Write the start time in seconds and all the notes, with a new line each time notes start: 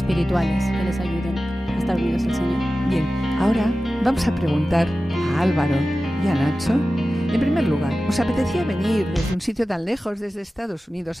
Already playing: C2 C3 G3 A#3 D5
0.10 G3
0.42 D#4 C5
0.74 A#3
1.05 G3
1.37 A#3
1.68 C2 C3 A#3 A#4
1.98 G3
2.29 A#3 D#5
2.34 C4
2.61 G3 C5
2.91 C4 D#4 C5
3.23 A#3 A#4
3.54 G3 A#3 C5
3.85 A#3 A#4
4.17 F2 C5
4.48 D#3
4.79 G#3 D5
5.10 D#3 F4
5.41 C4 D4 C5
5.73 G#3
6.04 D#3 C4
6.35 G#3
6.66 F2 A#3 A#4
6.98 D#3
7.29 G#3 D#5
7.60 D#3 C5
7.91 G#3 C4 C5
8.22 G#3 A#4
8.53 D#3 C5
8.84 G#3 A#4
9.16 C2 C3 C5, kick, snare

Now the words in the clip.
espirituales que les ayuden a estar unidos al Señor. Bien, ahora vamos a preguntar a Álvaro y a Nacho. En primer lugar, ¿os apetecía venir desde un sitio tan lejos, desde Estados Unidos?